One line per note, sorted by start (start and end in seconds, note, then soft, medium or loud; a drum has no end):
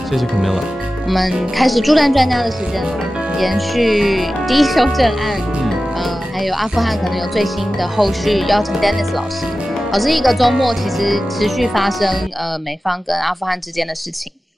0.00 0.74 C#2 medium
0.00 0.21 C#3 medium
0.00 0.12 G#3 medium
0.00 0.21 G#3 medium
0.00 0.12 C4 loud
0.00 0.21 C4 medium
0.11 1.27 C#4 medium
0.11 1.27 F4 loud
0.11 high conga medium
0.11 short guiro medium
0.28 0.76 F3 medium
0.28 0.76 G#3 medium
0.28 0.77 B3 medium
0.28 high bongo medium
0.28 high conga soft
0.28 long guiro medium
0.28 claves medium
0.46 high bongo soft
0.46 high conga soft
0.62 high bongo loud
0.62 high conga medium
0.62 short guiro medium
0.79 1.27 G#1 medium
0.79 high conga soft
0.79 short guiro medium
0.79 claves medium
0.97 high bongo medium
0.97 high conga soft
0.97 long guiro medium
1.14 low bongo medium
1.14 high conga soft
1.30 2.10 F#1 medium
1.30 1.42 F3 medium
1.30 1.43 G#3 medium
1.30 1.43 B3 medium
1.30 1.48 B3 medium
1.30 1.49 D#4 medium
1.30 low bongo medium
1.30 high conga medium
1.30 short guiro medium
1.30 claves medium
1.47 1.65 F3 medium
1.47 1.64 G#3 medium
1.47 1.63 B3 medium
1.47 1.65 B3 medium
1.47 1.64 D4 medium
1.47 low bongo medium
1.47 short guiro medium
1.64 1.82 E3 medium
1.64 1.83 G#3 medium
1.64 2.28 A3 medium
1.64 1.83 A3 medium
1.64 2.28 C#4 medium
1.64 high bongo medium
1.64 high conga soft
1.64 long guiro medium
1.81 high bongo soft
1.81 high conga soft
1.81 claves medium
1.90 2.37 E3 medium
1.90 2.38 B3 medium
1.90 2.38 G#4 medium
1.98 high bongo medium
1.98 high conga medium
1.98 short guiro medium
2.15 2.62 F#2 loud
2.15 high bongo soft
2.15 high conga soft
2.15 short guiro medium
2.31 2.48 F#3 medium
2.31 2.49 B3 medium
2.31 high bongo medium
2.31 high conga soft
2.31 low conga medium
2.31 long guiro medium
2.31 claves medium
2.47 2.81 F#3 medium
2.47 2.80 A3 medium
2.47 high bongo soft
2.47 high conga soft
2.47 low conga medium
2.66 3.45 C#2 medium
2.66 high bongo soft
2.66 low bongo medium
2.66 high conga medium
2.66 short guiro medium
2.75 2.87 E3 medium
2.75 2.87 G#3 medium
2.75 2.87 B3 medium
2.81 2.98 B3 medium
2.81 2.97 D4 medium
2.81 high conga medium
2.81 short guiro medium
2.92 2.98 E3 medium
2.92 2.98 G#3 medium
2.92 2.98 A3 medium
2.98 3.18 E3 medium
2.98 3.06 G3 medium
2.98 3.18 G3 medium
2.98 3.19 B3 medium
2.98 3.06 C#4 medium
2.98 high bongo medium
2.98 high conga soft
2.98 long guiro medium
2.98 claves medium
3.14 3.96 C#4 medium
3.14 3.97 E4 medium
3.14 high conga soft
3.19 high bongo soft
3.26 3.68 E3 medium
3.26 3.69 G3 medium
3.26 3.69 B3 medium
3.34 high bongo medium
3.34 high conga medium
3.34 short guiro medium
3.51 3.98 F#2 medium
3.51 high bongo soft
3.51 high conga soft
3.51 short guiro medium
3.51 claves medium
3.68 high bongo medium
3.68 high conga soft
3.68 long guiro medium
3.85 high bongo soft
3.85 high conga soft
3.99 4.80 B1 medium
3.99 4.18 A#3 medium
3.99 4.17 C#4 medium
3.99 high bongo soft
3.99 low bongo medium
3.99 high conga medium
3.99 short guiro medium
3.99 claves medium
4.10 4.22 E3 medium
4.10 4.22 G#3 medium
4.10 4.23 A#3 medium
4.16 4.33 C#4 medium
4.16 4.33 E4 loud
4.16 high conga medium
4.16 short guiro medium
4.27 4.33 E3 medium
4.27 4.33 G#3 medium
4.27 4.33 A#3 medium
4.34 4.53 D3 medium
4.34 4.53 A3 medium
4.34 4.54 C#4 medium
4.34 5.02 D4 medium
4.34 5.04 F#4 loud
4.34 high bongo medium
4.34 high conga soft
4.34 long guiro medium
4.51 high bongo soft
4.51 high conga soft
4.51 claves medium
4.60 5.08 D3 medium
4.60 5.08 A3 medium
4.60 5.08 C#5 medium
4.69 high bongo medium
4.69 high conga medium
4.69 short guiro medium
4.85 5.33 D2 loud
4.85 high bongo soft
4.85 high conga soft
4.85 short guiro medium
5.02 5.36 D4 medium
5.02 5.38 G#4 loud
5.02 high bongo medium
5.02 high conga soft
5.02 low conga medium
5.02 long guiro medium
5.02 claves medium
5.20 high bongo soft
5.20 high conga soft
5.20 low conga medium
5.36 6.16 A1 medium
5.36 5.73 D4 medium
5.36 5.73 F#4 medium
5.36 high bongo soft
5.36 low bongo medium
5.36 high conga medium
5.36 short guiro medium
5.45 5.57 D3 medium
5.45 5.58 A3 medium
5.45 5.58 E4 medium
5.54 high conga medium
5.54 short guiro medium
5.62 5.68 D3 medium
5.62 5.68 A3 medium
5.62 5.69 C#4 loud
5.70 5.88 C3 medium
5.70 5.89 G3 medium
5.70 5.89 B3 medium
5.70 6.05 C4 medium
5.70 6.05 E4 loud
5.70 high bongo medium
5.70 high conga soft
5.70 long guiro medium
5.70 claves medium
5.88 high bongo soft
5.88 high conga soft
5.95 6.38 C3 medium
5.95 6.38 G3 medium
5.95 6.39 B3 medium
6.04 high bongo medium
6.04 high conga medium
6.04 short guiro medium
6.21 6.69 D2 loud
6.21 high bongo soft
6.21 high conga soft
6.21 short guiro medium
6.21 claves medium
6.38 high bongo medium
6.38 high conga soft
6.38 long guiro medium
6.56 high bongo soft
6.56 high conga soft
6.72 7.51 E2 medium
6.72 6.88 C4 medium
6.72 6.88 E4 medium
6.72 high bongo soft
6.72 low bongo medium
6.72 high conga medium
6.72 short guiro medium
6.72 claves medium
6.81 6.93 E3 medium
6.81 6.93 F#3 medium
6.81 6.93 C4 medium
6.89 7.05 B3 medium
6.89 7.05 D4 medium
6.89 high conga medium
6.89 short guiro medium
6.98 7.04 E3 medium
6.98 7.04 F#3 medium
6.98 7.04 C4 loud
7.05 7.24 F#3 medium
7.05 7.73 G#3 medium
7.05 7.25 G#3 medium
7.05 7.73 C#4 medium
7.05 7.25 C#4 medium
7.05 high bongo medium
7.05 high conga soft
7.05 long guiro medium
7.23 high bongo soft
7.23 high conga soft
7.23 claves medium
7.32 7.79 F#3 medium
7.32 7.79 G#3 medium
7.32 7.79 C#4 loud
7.40 high bongo medium
7.40 high conga medium
7.40 short guiro medium
7.57 8.04 G#2 loud
7.57 high bongo soft
7.57 high conga soft
7.57 short guiro medium
7.71 7.89 G#3 medium
7.71 7.87 B3 medium
7.71 high bongo medium
7.71 high conga soft
7.71 low conga medium
7.71 long guiro medium
7.71 claves medium
7.88 8.21 E3 medium
7.88 8.20 A3 medium
7.88 high bongo soft
7.88 high conga soft
8.06 8.86 C#2 medium
8.06 high bongo soft
8.06 low bongo medium
8.06 high conga medium
8.06 short guiro medium
8.16 8.28 F#3 medium
8.16 8.28 G#3 medium
8.16 8.28 C#4 medium
8.22 8.42 B3 medium
8.22 8.40 D4 medium
8.22 high conga medium
8.22 short guiro medium
8.32 8.39 F#3 medium
8.32 8.39 G#3 medium
8.32 8.39 C#4 medium
8.39 8.59 E3 medium
8.39 8.55 G#3 medium
8.39 8.59 B3 medium
8.39 8.55 C#4 loud
8.39 8.59 D#4 medium
8.39 high bongo medium
8.39 high conga soft
8.39 long guiro medium
8.39 claves medium
8.56 9.37 C#4 medium
8.56 9.37 E4 loud
8.56 high bongo soft
8.56 high conga soft
8.67 9.09 E3 medium
8.67 9.09 B3 medium
8.67 9.09 D#5 medium
8.75 high bongo medium
8.75 high conga medium
8.75 short guiro medium
8.91 9.39 F#2 loud
8.91 high bongo soft
8.91 high conga soft
8.91 short guiro medium
8.91 claves medium
9.08 high bongo medium
9.08 high conga soft
9.08 long guiro medium
9.25 high bongo soft
9.25 high conga soft
9.41 10.21 B1 medium
9.41 9.59 C#4 medium
9.41 9.59 E4 medium
9.41 high bongo soft
9.41 low bongo medium
9.41 high conga medium
9.41 short guiro medium
9.41 claves medium
9.51 9.63 G#3 medium
9.51 9.63 A#3 medium
9.51 9.63 E4 medium
9.57 9.76 B3 medium
9.57 9.76 D4 medium
9.57 high conga medium
9.57 short guiro medium
9.67 9.73 G#3 medium
9.67 9.73 A#3 medium
9.67 9.74 E4 loud
9.74 9.93 A#3 medium
9.74 9.94 C#4 loud
9.74 9.94 C#4 medium
9.74 9.94 D#4 loud
9.74 high bongo medium
9.74 high conga soft
9.74 long guiro medium
9.91 10.24 F#3 medium
9.91 10.25 B3 medium
9.91 high bongo soft
9.91 high conga soft
9.91 claves medium
10.00 10.48 A#3 medium
10.00 10.48 C#4 medium
10.00 10.49 D#4 loud
10.10 high bongo medium
10.10 high conga medium
10.10 short guiro medium
10.25 10.73 F#2 loud
10.25 10.33 B3 medium
10.25 10.33 D#4 medium
10.25 high bongo soft
10.25 high conga soft
10.25 short guiro medium
10.42 10.78 A#3 medium
10.42 10.77 C#4 loud
10.42 high bongo medium
10.42 high conga soft
10.42 low conga medium
10.42 long guiro medium
10.42 claves medium
10.60 high bongo soft
10.60 high conga soft
10.75 11.55 G#2 medium
10.75 11.12 F#3 medium
10.75 11.10 B3 medium
10.75 high bongo soft
10.75 low bongo medium
10.75 high conga medium
10.75 short guiro medium
10.85 10.97 A#3 medium
10.85 10.97 C#4 medium
10.85 10.98 D#4 medium
10.94 high conga medium
10.94 short guiro medium
11.01 11.08 A#3 medium
11.01 11.08 C#4 medium
11.01 11.08 D#4 medium
11.09 11.28 F#3 medium
11.09 11.45 G#3 medium
11.09 11.28 B3 medium
11.09 11.45 C#4 loud
11.09 11.28 D4 loud
11.09 high bongo medium
11.09 high conga soft
11.09 long guiro medium
11.09 claves medium
11.28 high conga soft
11.34 11.77 F#3 medium
11.34 11.78 B3 medium
11.34 11.78 D4 medium
11.44 11.55 B3 medium
11.44 11.55 D4 medium
11.44 high conga medium
11.44 short guiro medium
11.59 12.08 F2 medium
11.59 12.25 D#4 medium
11.59 12.24 F#4 loud
11.59 high conga soft
11.59 short guiro medium
11.59 claves medium
11.77 low bongo medium
11.77 high conga soft
11.77 long guiro medium
11.94 low bongo medium
11.94 high conga soft
12.11 12.27 A#1 medium
12.11 low bongo medium
12.11 high conga medium
12.11 short guiro medium
12.11 claves medium
12.19 12.27 F#3 medium
12.19 12.27 A3 medium
12.19 12.27 D#4 loud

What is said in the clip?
谢谢 Camilla。我们开始助战专家的时间喽，延续 第一修正案，嗯，呃，还有阿富汗可能有最新的后续，邀请 Dennis 老师。老师，一个周末其实持续发生，呃，美方跟阿富汗之间的事情。